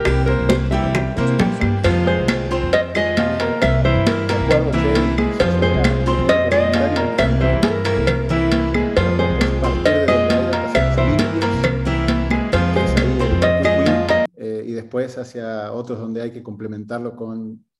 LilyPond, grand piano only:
\new Staff \with { instrumentName = "Grand piano" } { \time 4/4 \key f \minor \tempo 4 = 135 <g' g''>8 <bes bes' c''>4 <g g' g''>4 <bes bes' c''>8 <g g' g''>4 | <f f' f''>8 <aes aes' aes''>4 <c' c'' c'''>4 <aes aes' aes''>8 <f f' f''>8 <bes bes' bes''>8~ | <bes bes' bes''>8 <e e' e''>4 <bes bes' bes''>4 <e e' e''>4 <aes aes' aes''>8 | <f f' f''>8 <aes aes' aes''>4 <c' c'' c'''>4 <aes aes' aes''>8 <f f' f''>8 <bes bes' bes''>8~ |
<bes bes' bes''>8 <e e' e''>4 <bes bes' bes''>4 <e e' e''>4 <aes aes' aes''>8 | <f f' f''>8 <aes aes' aes''>4 <c' c'' c'''>4 <aes aes' aes''>8 <f f' f''>8 <bes bes' bes''>8~ | <bes bes' bes''>8 <e e' e''>4 <bes bes' bes''>4 <e e' e''>4 <aes aes' aes''>8 | <f f' f''>8 <aes aes' aes''>4 <c' c'' c'''>4 <aes aes' aes''>8 <f f' f''>8 <bes bes' bes''>8 | }